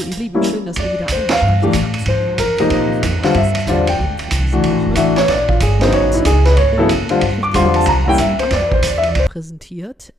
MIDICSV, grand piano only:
0, 0, Header, 1, 2, 480
1, 0, Start_track
1, 0, Tempo, 322581
1, 1146, Time_signature, 4, 2, 24, 8
1, 13791, End_track
2, 0, Start_track
2, 0, Title_t, "Grand piano"
2, 0, Program_c, 0, 0
2, 511, Note_on_c, 0, 55, 65
2, 517, Note_on_c, 0, 58, 59
2, 519, Note_on_c, 0, 61, 59
2, 520, Note_on_c, 0, 64, 67
2, 659, Note_off_c, 0, 55, 0
2, 663, Note_off_c, 0, 58, 0
2, 663, Note_off_c, 0, 61, 0
2, 664, Note_off_c, 0, 64, 0
2, 1176, Note_on_c, 0, 74, 68
2, 1608, Note_off_c, 0, 74, 0
2, 1667, Note_on_c, 0, 72, 63
2, 1940, Note_off_c, 0, 72, 0
2, 1958, Note_on_c, 0, 77, 81
2, 2414, Note_on_c, 0, 52, 62
2, 2418, Note_on_c, 0, 57, 55
2, 2424, Note_on_c, 0, 62, 56
2, 2427, Note_on_c, 0, 67, 67
2, 2555, Note_off_c, 0, 77, 0
2, 2571, Note_off_c, 0, 52, 0
2, 2573, Note_off_c, 0, 57, 0
2, 2575, Note_off_c, 0, 62, 0
2, 2577, Note_off_c, 0, 67, 0
2, 3099, Note_on_c, 0, 72, 67
2, 3529, Note_off_c, 0, 72, 0
2, 3558, Note_on_c, 0, 70, 70
2, 3845, Note_off_c, 0, 70, 0
2, 3866, Note_on_c, 0, 48, 70
2, 3868, Note_on_c, 0, 58, 65
2, 3868, Note_on_c, 0, 63, 81
2, 3870, Note_on_c, 0, 53, 65
2, 3875, Note_on_c, 0, 75, 74
2, 4474, Note_off_c, 0, 75, 0
2, 4478, Note_off_c, 0, 48, 0
2, 4479, Note_off_c, 0, 63, 0
2, 4480, Note_off_c, 0, 58, 0
2, 4481, Note_off_c, 0, 53, 0
2, 4815, Note_on_c, 0, 50, 75
2, 4821, Note_on_c, 0, 60, 69
2, 4824, Note_on_c, 0, 55, 71
2, 4830, Note_on_c, 0, 65, 81
2, 4971, Note_off_c, 0, 50, 0
2, 4974, Note_off_c, 0, 60, 0
2, 4975, Note_off_c, 0, 55, 0
2, 4978, Note_off_c, 0, 65, 0
2, 5011, Note_on_c, 0, 76, 78
2, 5445, Note_off_c, 0, 76, 0
2, 5476, Note_on_c, 0, 50, 61
2, 5479, Note_on_c, 0, 55, 56
2, 5483, Note_on_c, 0, 60, 56
2, 5486, Note_on_c, 0, 65, 68
2, 5495, Note_on_c, 0, 74, 73
2, 5742, Note_off_c, 0, 50, 0
2, 5744, Note_off_c, 0, 55, 0
2, 5746, Note_off_c, 0, 60, 0
2, 5747, Note_off_c, 0, 65, 0
2, 5774, Note_off_c, 0, 74, 0
2, 5786, Note_on_c, 0, 79, 76
2, 6388, Note_off_c, 0, 79, 0
2, 6730, Note_on_c, 0, 52, 62
2, 6733, Note_on_c, 0, 57, 54
2, 6736, Note_on_c, 0, 62, 55
2, 6743, Note_on_c, 0, 66, 65
2, 7351, Note_off_c, 0, 52, 0
2, 7352, Note_off_c, 0, 57, 0
2, 7354, Note_off_c, 0, 62, 0
2, 7357, Note_off_c, 0, 66, 0
2, 7382, Note_on_c, 0, 52, 60
2, 7385, Note_on_c, 0, 66, 72
2, 7387, Note_on_c, 0, 57, 60
2, 7390, Note_on_c, 0, 62, 58
2, 7392, Note_on_c, 0, 76, 74
2, 7656, Note_off_c, 0, 52, 0
2, 7657, Note_off_c, 0, 66, 0
2, 7658, Note_off_c, 0, 57, 0
2, 7660, Note_off_c, 0, 62, 0
2, 7682, Note_off_c, 0, 76, 0
2, 7686, Note_on_c, 0, 73, 82
2, 7859, Note_off_c, 0, 73, 0
2, 7872, Note_on_c, 0, 74, 82
2, 8162, Note_off_c, 0, 74, 0
2, 8173, Note_on_c, 0, 65, 59
2, 8342, Note_off_c, 0, 65, 0
2, 8366, Note_on_c, 0, 68, 65
2, 8649, Note_off_c, 0, 68, 0
2, 8652, Note_on_c, 0, 49, 59
2, 8653, Note_on_c, 0, 72, 78
2, 8659, Note_on_c, 0, 54, 56
2, 8659, Note_on_c, 0, 59, 57
2, 8667, Note_on_c, 0, 63, 72
2, 8823, Note_off_c, 0, 72, 0
2, 8831, Note_on_c, 0, 73, 86
2, 9122, Note_off_c, 0, 73, 0
2, 9138, Note_on_c, 0, 64, 65
2, 9272, Note_off_c, 0, 49, 0
2, 9276, Note_off_c, 0, 54, 0
2, 9276, Note_off_c, 0, 59, 0
2, 9280, Note_off_c, 0, 63, 0
2, 9305, Note_off_c, 0, 64, 0
2, 9316, Note_on_c, 0, 68, 75
2, 9604, Note_off_c, 0, 68, 0
2, 9605, Note_on_c, 0, 71, 77
2, 9779, Note_off_c, 0, 71, 0
2, 9783, Note_on_c, 0, 73, 75
2, 10078, Note_off_c, 0, 73, 0
2, 10083, Note_on_c, 0, 69, 84
2, 10098, Note_on_c, 0, 49, 70
2, 10100, Note_on_c, 0, 59, 65
2, 10101, Note_on_c, 0, 54, 63
2, 10111, Note_on_c, 0, 64, 78
2, 10191, Note_off_c, 0, 69, 0
2, 10253, Note_off_c, 0, 49, 0
2, 10254, Note_off_c, 0, 54, 0
2, 10254, Note_off_c, 0, 59, 0
2, 10259, Note_off_c, 0, 64, 0
2, 10565, Note_on_c, 0, 50, 69
2, 10573, Note_on_c, 0, 60, 65
2, 10574, Note_on_c, 0, 65, 78
2, 10576, Note_on_c, 0, 55, 60
2, 10726, Note_off_c, 0, 50, 0
2, 10731, Note_off_c, 0, 60, 0
2, 10731, Note_off_c, 0, 65, 0
2, 10732, Note_off_c, 0, 55, 0
2, 11055, Note_on_c, 0, 86, 80
2, 11224, Note_off_c, 0, 86, 0
2, 11233, Note_on_c, 0, 50, 65
2, 11233, Note_on_c, 0, 55, 62
2, 11236, Note_on_c, 0, 84, 81
2, 11237, Note_on_c, 0, 60, 62
2, 11250, Note_on_c, 0, 65, 73
2, 11525, Note_off_c, 0, 84, 0
2, 11541, Note_on_c, 0, 81, 83
2, 11707, Note_off_c, 0, 81, 0
2, 11710, Note_off_c, 0, 50, 0
2, 11710, Note_off_c, 0, 55, 0
2, 11712, Note_off_c, 0, 60, 0
2, 11718, Note_off_c, 0, 65, 0
2, 11726, Note_on_c, 0, 82, 84
2, 11966, Note_on_c, 0, 78, 59
2, 11992, Note_off_c, 0, 78, 0
2, 12010, Note_off_c, 0, 82, 0
2, 12011, Note_on_c, 0, 55, 68
2, 12011, Note_on_c, 0, 58, 57
2, 12017, Note_on_c, 0, 61, 63
2, 12020, Note_on_c, 0, 64, 75
2, 12037, Note_on_c, 0, 79, 97
2, 12170, Note_off_c, 0, 55, 0
2, 12170, Note_off_c, 0, 58, 0
2, 12173, Note_off_c, 0, 61, 0
2, 12175, Note_off_c, 0, 64, 0
2, 12196, Note_off_c, 0, 79, 0
2, 12203, Note_on_c, 0, 76, 70
2, 12488, Note_off_c, 0, 76, 0
2, 12492, Note_on_c, 0, 72, 82
2, 12663, Note_off_c, 0, 72, 0
2, 12692, Note_on_c, 0, 74, 85
2, 12923, Note_on_c, 0, 71, 53
2, 12950, Note_off_c, 0, 71, 0
2, 12973, Note_off_c, 0, 74, 0
2, 12992, Note_on_c, 0, 72, 83
2, 13154, Note_off_c, 0, 72, 0
2, 13197, Note_on_c, 0, 74, 68
2, 13328, Note_off_c, 0, 74, 0
2, 13359, Note_on_c, 0, 76, 86
2, 13489, Note_off_c, 0, 76, 0
2, 13516, Note_on_c, 0, 74, 66
2, 13647, Note_off_c, 0, 74, 0
2, 13680, Note_on_c, 0, 72, 71
2, 13791, Note_off_c, 0, 72, 0
2, 13791, End_track
0, 0, End_of_file